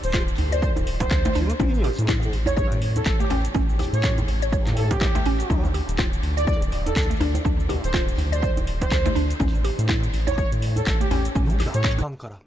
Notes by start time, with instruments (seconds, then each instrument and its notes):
0.03 analog synth bass D1, analog synth lead C5, closed hi-hat, cabasa
0.13 synth arpeggio sound F4, finger snap, kick, clap, cabasa
0.28 closed hi-hat, cabasa
0.38 analog synth bass D2, open hi-hat, djembe tone
0.52 analog synth lead C5, synth arpeggio sound D5, closed hi-hat, cabasa
0.62 synth arpeggio sound D5, kick, cabasa
0.76 analog synth bass D1, closed hi-hat, djembe tone, cabasa
0.87 open hi-hat
1.00 analog synth lead C5, kick, closed hi-hat, djembe slap, cabasa
1.11 analog synth bass D2, finger snap, kick, clap, cabasa
1.25 synth arpeggio sound A3, closed hi-hat, djembe slap, djembe tone, cabasa
1.35 analog synth bass D2, synth arpeggio sound D4, open hi-hat
1.50 closed hi-hat, cabasa
1.60 analog synth bass A1, synth arpeggio sound C#4, kick, djembe slap, djembe tone, cabasa
1.74 cabasa
1.84 synth arpeggio sound G4, open hi-hat
1.99 analog synth bass A2, closed hi-hat, cabasa
2.08 synth arpeggio sound E4, finger snap, kick, clap, djembe tone, cabasa
2.23 closed hi-hat, cabasa
2.33 analog synth bass A1, open hi-hat
2.46 synth arpeggio sound C#5, analog synth lead C#5, closed hi-hat, djembe tone, cabasa
2.57 synth arpeggio sound C#5, analog synth lead C#5, kick, cabasa
2.71 analog synth bass A2, closed hi-hat, cabasa
2.82 open hi-hat
2.96 analog synth lead A4, closed hi-hat, djembe tone, cabasa
3.06 analog synth bass A1, analog synth lead A4, finger snap, kick, clap, cabasa
3.20 synth arpeggio sound A3, analog synth lead G4, closed hi-hat, cabasa
3.30 analog synth bass A1, synth arpeggio sound C#4, analog synth lead G4, open hi-hat, djembe slap, djembe tone
3.45 closed hi-hat, cabasa
3.55 analog synth bass A1, synth arpeggio sound C#4, kick, djembe slap, cabasa
3.70 cabasa
3.79 synth arpeggio sound G4, open hi-hat, djembe tone
3.93 analog synth bass A2, analog synth lead C#5, closed hi-hat, cabasa
4.04 synth arpeggio sound E4, finger snap, kick, clap, cabasa
4.18 closed hi-hat, djembe tone, cabasa
4.28 analog synth bass A1, open hi-hat
4.42 synth arpeggio sound C#5, closed hi-hat, cabasa
4.53 synth arpeggio sound C#5, kick, cabasa
4.67 analog synth bass A2, clap, closed hi-hat, djembe tone, cabasa
4.76 analog synth lead A4, open hi-hat
4.91 analog synth lead G4, kick, closed hi-hat, djembe slap, cabasa
5.01 analog synth bass A1, finger snap, kick, clap, djembe tone, cabasa
5.15 synth arpeggio sound A3, closed hi-hat, djembe slap, cabasa
5.25 analog synth bass A1, synth arpeggio sound C#4, open hi-hat
5.40 closed hi-hat, cabasa
5.50 analog synth bass D2, synth arpeggio sound D4, kick, djembe slap, cabasa
5.64 djembe tone, cabasa
5.74 synth arpeggio sound G4, open hi-hat
5.88 analog synth bass D1, closed hi-hat, cabasa
5.98 synth arpeggio sound F4, finger snap, kick, clap, djembe tone, cabasa
6.13 closed hi-hat, cabasa
6.23 analog synth bass D2, open hi-hat
6.37 analog synth lead D5, synth arpeggio sound D5, closed hi-hat, cabasa
6.47 synth arpeggio sound D5, analog synth lead D5, kick, djembe tone, cabasa
6.61 analog synth bass D1, closed hi-hat, cabasa
6.72 open hi-hat
6.86 analog synth lead A4, closed hi-hat, djembe tone, cabasa
6.96 analog synth bass D2, analog synth lead A4, finger snap, kick, clap, cabasa
7.10 synth arpeggio sound A3, closed hi-hat, cabasa
7.20 analog synth bass D2, synth arpeggio sound D4, open hi-hat, djembe slap
7.35 closed hi-hat, djembe tone, cabasa
7.45 analog synth bass D2, synth arpeggio sound D4, kick, cabasa
7.60 cabasa
7.69 synth arpeggio sound G4, open hi-hat, djembe tone
7.84 analog synth bass D1, analog synth lead C5, closed hi-hat, cabasa
7.94 synth arpeggio sound F4, finger snap, kick, clap, cabasa
8.09 closed hi-hat, cabasa
8.18 analog synth bass D2, open hi-hat, djembe tone
8.32 analog synth lead C5, synth arpeggio sound D5, closed hi-hat, cabasa
8.42 synth arpeggio sound D5, kick, cabasa
8.57 analog synth bass D1, closed hi-hat, djembe tone, cabasa
8.67 open hi-hat
8.81 analog synth lead C5, kick, closed hi-hat, djembe slap, cabasa
8.92 analog synth bass D2, finger snap, kick, clap, cabasa
9.06 synth arpeggio sound A3, closed hi-hat, djembe slap, djembe tone, cabasa
9.15 analog synth bass D2, synth arpeggio sound D4, open hi-hat
9.30 closed hi-hat, cabasa
9.40 analog synth bass A1, synth arpeggio sound C#4, kick, djembe slap, djembe tone, cabasa
9.55 cabasa
9.64 synth arpeggio sound G4, open hi-hat
9.79 analog synth bass A2, closed hi-hat, cabasa
9.89 synth arpeggio sound E4, finger snap, kick, clap, djembe tone, cabasa
10.04 closed hi-hat, cabasa
10.13 analog synth bass A1, open hi-hat
10.27 synth arpeggio sound C#5, analog synth lead C#5, closed hi-hat, djembe tone, cabasa
10.38 synth arpeggio sound C#5, analog synth lead C#5, kick, cabasa
10.52 analog synth bass A2, closed hi-hat, cabasa
10.62 open hi-hat
10.76 analog synth lead A4, closed hi-hat, djembe tone, cabasa
10.87 analog synth bass A1, analog synth lead A4, finger snap, kick, clap, cabasa
11.01 synth arpeggio sound A3, analog synth lead G4, closed hi-hat, cabasa
11.11 analog synth bass A1, synth arpeggio sound C#4, analog synth lead G4, open hi-hat, djembe slap, djembe tone
11.25 closed hi-hat, cabasa
11.36 analog synth bass A1, synth arpeggio sound C#4, kick, cabasa
11.50 closed hi-hat, cabasa
11.60 synth arpeggio sound G4, clap, open hi-hat, djembe tone
11.74 analog synth bass A2, analog synth lead C#5, closed hi-hat, cabasa
11.84 synth arpeggio sound E4, finger snap, kick, clap, cabasa
11.98 closed hi-hat, djembe tone, cabasa